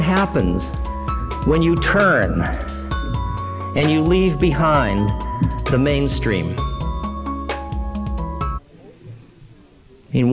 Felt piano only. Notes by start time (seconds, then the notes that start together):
Already playing: C#6
0.16 G#5
0.85 B5
1.08 C#6
1.31 B5
1.54 C#6
1.77 C#6
1.99 E6
2.92 F#6
3.14 B5
3.37 C#6
3.60 C#6
3.84 F#5
4.51 A5
4.74 B5
4.97 A5
5.20 B5
5.43 B5
5.66 D#6
6.58 C#6
6.80 B5
7.04 C#6
7.26 C#6
7.49 G#5
8.18 B5
8.41 C#6